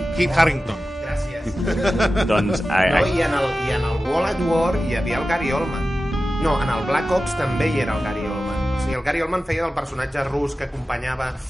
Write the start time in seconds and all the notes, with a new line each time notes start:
Already playing: F3 A3 A#3 D4
0.18 F1
0.32 C4
0.55 D4
1.09 F1
1.56 F#1 F3 A3 A#3 F4
1.91 G1 F3 A3 A#3 F4
2.27 A1
2.64 D4
2.88 D#4
2.97 A#1
3.12 F4
3.35 G4
3.68 C2 A4
4.00 A4
4.05 C4
4.36 F3 A3 A#3 C4 F4
4.70 G1 F3 A3 A#3 D4
4.75 D4
5.10 F4
5.41 F3 A3 A#3 C4 G4
5.77 F1
6.10 E1 F#3 G#3 B3 D4 G#4
6.69 G#1
6.83 F#4
7.16 G#1 F4
7.50 A1 G3 B3 C4 D#4
7.87 B1 D#4
8.19 G3 C4 D#4 B4
8.55 C2
8.90 D2 F#3 A3